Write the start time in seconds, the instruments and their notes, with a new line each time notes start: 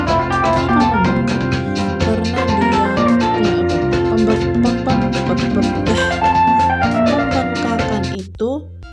Already playing: tonewheel organ F4
0.07 fingered electric bass F1, nylon-string guitar A3 C4 F4, tonewheel organ C4 A4, clean electric guitar E4, kick, cross-stick, shekere
0.19 clean electric guitar F4, shekere
0.31 clean electric guitar G4, closed hi-hat
0.43 fingered electric bass F1, nylon-string guitar C4 F4, clean electric guitar E4, cross-stick, shekere
0.56 clean electric guitar F4, kick, shekere
0.69 clean electric guitar G4, high conga, shekere
0.80 fingered electric bass F1, nylon-string guitar A3 C4 F4, clean electric guitar A4, closed hi-hat, low conga, shekere
0.94 clean electric guitar A#4
1.04 fingered electric bass C2, nylon-string guitar G3 C4 F4, tonewheel organ G4, clean electric guitar C5, kick, high conga, shekere
1.16 high conga
1.28 fingered electric bass C2, nylon-string guitar G3 F4, muted nylon-string guitar stroke, cross-stick, closed hi-hat, shekere
1.41 nylon-string guitar C4 F4, kick, shekere
1.52 kick, cross-stick, shekere
1.66 fingered electric bass G2
1.76 nylon-string guitar G3 C4 F4, closed hi-hat, low conga, shekere
1.88 fingered electric bass E2, shekere
2.00 fingered electric bass F2, nylon-string guitar C4 F4 A4, tonewheel organ A4, kick, cross-stick, shekere
2.13 shekere
2.24 closed hi-hat, shekere
2.36 fingered electric bass F2, nylon-string guitar F4 A4, clean electric guitar C5, cross-stick, shekere
2.48 clean electric guitar A4, kick, shekere
2.61 clean electric guitar A#4, high conga, shekere
2.71 fingered electric bass F2, nylon-string guitar C4 F4 A4, clean electric guitar A4, cross-stick, closed hi-hat, shekere
2.85 clean electric guitar C5
2.96 fingered electric bass A#1, nylon-string guitar D4 F4 A#4, tonewheel organ D4 A#4, clean electric guitar D5, kick, high conga, shekere
3.09 clean electric guitar C5, high conga
3.20 fingered electric bass A#1, nylon-string guitar D4 F4 A#4, clean electric guitar A4, cross-stick, closed hi-hat, shekere
3.34 clean electric guitar F4, nylon-string guitar F4 A#4, shekere
3.44 kick, cross-stick, shekere
3.57 fingered electric bass F2
3.69 nylon-string guitar D4 F4 A#4, closed hi-hat, low conga, shekere
3.81 fingered electric bass C2, shekere
3.91 fingered electric bass F1, nylon-string guitar C4 F4 A4, tonewheel organ C4 A4, kick, cross-stick, shekere
4.05 shekere
4.17 closed hi-hat, shekere
4.28 fingered electric bass F1, nylon-string guitar F4 A4, cross-stick
4.40 kick, shekere
4.55 high conga
4.65 fingered electric bass A#1, nylon-string guitar C4 F4, closed hi-hat, low conga, shekere
4.77 shekere
4.89 fingered electric bass C2, nylon-string guitar G3 C4 F4, tonewheel organ G4, kick, high conga, shekere
5.01 high conga, shekere
5.13 fingered electric bass C2, nylon-string guitar G3 C4 F4, cross-stick, closed hi-hat, shekere
5.25 nylon-string guitar C4 F4, kick, high conga, shekere
5.37 kick, cross-stick, high conga, shekere
5.50 fingered electric bass G2, high conga, shekere
5.61 nylon-string guitar G3 F4, closed hi-hat, low conga, shekere
5.75 fingered electric bass G2, low conga, shekere
5.86 fingered electric bass F2, nylon-string guitar C4 F4 A4, tonewheel organ F4 A4, kick, cross-stick, shekere
5.98 clean electric guitar C5, shekere
6.11 clean electric guitar F5, closed hi-hat, shekere
6.21 fingered electric bass F2, nylon-string guitar F4 A4, clean electric guitar A5, cross-stick, shekere
6.33 clean electric guitar A5, kick, shekere
6.47 high conga, shekere
6.58 fingered electric bass F2, nylon-string guitar C4 F4, cross-stick, closed hi-hat, low conga
6.70 clean electric guitar G5
6.81 fingered electric bass A#1, nylon-string guitar D4 F4 A#4, tonewheel organ D4 A#4, clean electric guitar F5, kick, high conga, shekere
6.94 clean electric guitar E5, high conga
7.06 fingered electric bass A#1, nylon-string guitar D4 F4 A#4, clean electric guitar D5, cross-stick, closed hi-hat, shekere
7.18 nylon-string guitar F4 A#4, clean electric guitar F5, shekere
7.31 kick, cross-stick, shekere
7.43 fingered electric bass F2
7.54 nylon-string guitar D4 F4 A#4, closed hi-hat, low conga, shekere
7.68 fingered electric bass F2, shekere
7.78 fingered electric bass F1, nylon-string guitar C4 F4 A4, kick, cross-stick, shekere
7.82 tonewheel organ C4 A4
7.92 shekere
8.03 closed hi-hat, shekere